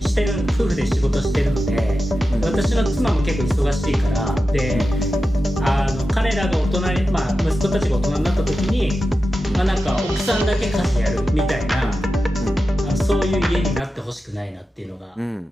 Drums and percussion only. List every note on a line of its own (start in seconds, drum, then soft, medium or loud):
0.05 kick loud
0.05 closed hi-hat medium
0.17 closed hi-hat medium
0.27 closed hi-hat medium
0.27 open hi-hat loud
0.38 closed hi-hat medium
0.48 kick loud
0.48 snare loud
0.48 closed hi-hat medium
0.60 closed hi-hat medium
0.70 closed hi-hat medium
0.70 open hi-hat loud
0.81 closed hi-hat medium
0.92 kick loud
0.92 closed hi-hat medium
1.03 closed hi-hat medium
1.03 closed hi-hat soft
1.13 closed hi-hat medium
1.13 open hi-hat loud
1.25 closed hi-hat medium
1.35 kick loud
1.35 snare loud
1.35 closed hi-hat medium
1.46 closed hi-hat medium
1.56 closed hi-hat medium
1.56 open hi-hat loud
1.68 closed hi-hat medium
1.78 kick loud
1.78 closed hi-hat medium
1.78 open hi-hat medium
1.89 closed hi-hat medium
2.00 closed hi-hat medium
2.00 open hi-hat loud
2.11 closed hi-hat medium
2.21 kick loud
2.21 snare loud
2.21 closed hi-hat medium
2.33 closed hi-hat medium
2.43 closed hi-hat medium
2.43 open hi-hat loud
2.54 closed hi-hat medium
2.64 kick loud
2.64 closed hi-hat medium
2.76 closed hi-hat medium
2.86 closed hi-hat medium
2.86 open hi-hat loud
2.97 closed hi-hat medium
3.07 kick loud
3.07 snare loud
3.07 closed hi-hat medium
3.19 closed hi-hat medium
3.29 closed hi-hat medium
3.29 open hi-hat medium
3.40 closed hi-hat medium
3.40 closed hi-hat soft
3.51 kick loud
3.51 closed hi-hat medium
3.51 shaker soft
3.62 closed hi-hat medium
3.72 closed hi-hat medium
3.72 open hi-hat loud
3.72 shaker medium
3.84 closed hi-hat medium
3.84 shaker soft
3.94 kick loud
3.94 snare loud
3.94 closed hi-hat medium
3.94 shaker soft
4.05 closed hi-hat medium
4.15 closed hi-hat medium
4.15 open hi-hat loud
4.15 shaker medium
4.27 closed hi-hat medium
4.27 shaker soft
4.37 kick loud
4.37 closed hi-hat medium
4.37 shaker soft
4.48 closed hi-hat medium
4.48 closed hi-hat soft
4.59 closed hi-hat medium
4.59 open hi-hat loud
4.59 shaker medium
4.70 closed hi-hat medium
4.70 shaker soft
4.80 kick loud
4.80 snare loud
4.80 closed hi-hat medium
4.80 shaker soft
4.91 closed hi-hat medium
5.02 closed hi-hat medium
5.02 open hi-hat medium
5.02 shaker medium
5.13 closed hi-hat medium
5.13 shaker soft
5.23 kick loud
5.23 closed hi-hat medium
5.23 open hi-hat medium
5.23 shaker soft
5.35 closed hi-hat medium
5.45 closed hi-hat medium
5.45 open hi-hat loud
5.45 shaker medium
5.56 closed hi-hat medium
5.56 shaker soft
5.66 kick loud
5.66 snare loud
5.66 closed hi-hat medium
5.66 shaker soft
5.78 closed hi-hat medium
5.88 closed hi-hat medium
5.88 open hi-hat loud
5.88 shaker medium
5.99 closed hi-hat medium
5.99 shaker soft
6.10 kick loud
6.10 closed hi-hat medium
6.10 shaker soft
6.21 closed hi-hat medium
6.31 closed hi-hat medium
6.31 open hi-hat loud
6.31 shaker medium
6.43 closed hi-hat medium
6.43 shaker soft
6.53 kick loud
6.53 snare loud
6.53 closed hi-hat medium
6.53 shaker soft
6.64 closed hi-hat medium
6.74 closed hi-hat medium
6.74 open hi-hat medium
6.74 shaker medium
6.86 closed hi-hat medium
6.86 closed hi-hat soft
6.86 shaker soft
6.96 kick loud
6.96 closed hi-hat medium
6.96 shaker soft
7.07 closed hi-hat medium
7.17 closed hi-hat medium
7.17 open hi-hat loud
7.17 shaker medium
7.29 closed hi-hat medium
7.29 shaker soft
7.39 kick loud
7.39 snare loud
7.39 closed hi-hat medium
7.39 shaker soft
7.50 closed hi-hat medium
7.61 closed hi-hat medium
7.61 open hi-hat medium
7.61 shaker medium
7.72 closed hi-hat medium
7.72 shaker soft
7.82 kick loud
7.82 closed hi-hat medium
7.82 shaker soft
7.94 closed hi-hat medium
7.94 closed hi-hat soft
8.04 closed hi-hat medium
8.04 open hi-hat loud
8.04 shaker medium
8.15 closed hi-hat medium
8.15 shaker soft
8.25 kick loud
8.25 snare loud
8.25 closed hi-hat medium
8.25 shaker soft
8.37 closed hi-hat medium
8.47 snare medium
8.47 closed hi-hat medium
8.47 open hi-hat medium
8.47 shaker medium
8.53 snare medium
8.53 closed hi-hat medium
8.58 snare medium
8.58 closed hi-hat medium
8.58 shaker soft
8.64 snare medium
8.64 closed hi-hat medium
8.69 kick loud
8.69 closed hi-hat medium
8.69 open hi-hat medium
8.69 shaker soft
8.80 closed hi-hat medium
8.90 closed hi-hat medium
8.90 open hi-hat loud
8.90 shaker medium
9.02 closed hi-hat soft
9.02 closed hi-hat medium
9.02 shaker soft
9.12 kick loud
9.12 closed hi-hat medium
9.12 shaker soft
9.23 closed hi-hat medium
9.33 snare loud
9.33 closed hi-hat medium
9.33 open hi-hat medium
9.33 shaker medium
9.45 snare loud
9.45 closed hi-hat medium
9.45 shaker soft
9.55 kick loud
9.55 snare loud
9.55 closed hi-hat medium
9.55 shaker soft
9.66 snare loud
9.66 closed hi-hat medium
9.77 closed hi-hat medium
9.77 open hi-hat loud
9.77 shaker medium
9.88 closed hi-hat medium
9.88 shaker soft
9.98 snare loud
9.98 closed hi-hat medium
9.98 shaker soft
10.09 closed hi-hat medium
10.20 snare loud
10.20 closed hi-hat medium
10.20 open hi-hat medium
10.20 shaker medium
10.31 closed hi-hat medium
10.31 closed hi-hat soft
10.31 shaker soft
10.41 kick loud
10.41 closed hi-hat medium
10.41 crash loud
10.41 shaker soft
10.53 cross-stick medium
10.53 closed hi-hat medium
10.63 closed hi-hat medium
10.63 open hi-hat loud
10.63 shaker medium
10.74 closed hi-hat medium
10.74 shaker soft
10.84 kick loud
10.84 snare loud
10.84 closed hi-hat medium
10.84 shaker soft
10.96 closed hi-hat medium
11.06 closed hi-hat medium
11.06 open hi-hat loud
11.06 shaker medium
11.17 closed hi-hat medium
11.17 shaker soft
11.28 kick loud
11.28 closed hi-hat medium
11.28 shaker soft
11.39 closed hi-hat soft
11.39 closed hi-hat medium
11.49 cross-stick medium
11.49 closed hi-hat medium
11.49 open hi-hat loud
11.49 shaker medium
11.61 closed hi-hat medium
11.61 shaker soft
11.71 kick loud
11.71 snare loud
11.71 clap loud
11.71 closed hi-hat medium
11.71 shaker soft
11.82 cross-stick medium
11.82 closed hi-hat medium
11.92 closed hi-hat medium
11.92 open hi-hat medium
11.92 shaker medium
12.04 cross-stick medium
12.04 closed hi-hat medium
12.04 shaker soft
12.14 kick loud
12.14 closed hi-hat medium
12.14 open hi-hat medium
12.14 shaker soft
12.25 cross-stick loud
12.25 closed hi-hat medium
12.36 closed hi-hat medium
12.36 open hi-hat loud
12.36 shaker medium
12.47 closed hi-hat medium
12.47 shaker soft
12.57 kick loud
12.57 snare loud
12.57 closed hi-hat medium
12.57 shaker soft
12.68 closed hi-hat medium
12.79 closed hi-hat medium
12.79 open hi-hat loud
12.79 shaker medium
12.90 closed hi-hat medium
12.90 shaker soft
13.00 kick loud
13.00 closed hi-hat medium
13.00 shaker soft
13.12 closed hi-hat medium
13.22 cross-stick medium
13.22 closed hi-hat medium
13.22 open hi-hat loud
13.22 shaker medium
13.33 closed hi-hat medium
13.33 shaker soft
13.43 kick loud
13.43 snare loud
13.43 clap loud
13.43 closed hi-hat medium
13.43 shaker soft
13.55 cross-stick medium
13.55 closed hi-hat medium
13.65 closed hi-hat medium
13.65 open hi-hat loud
13.65 shaker medium
13.76 cross-stick medium
13.76 closed hi-hat medium
13.76 closed hi-hat soft
13.76 shaker soft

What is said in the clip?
してる夫婦で仕事してるので私の妻も結構忙しいからで、うんうんあの彼らが大人に、まあ、息子たちが大人になった時に、うん。まあ、なんか奥さんだけ家事やるみたいな、うん。あのそういう家になってほしくないなっていうのがうん。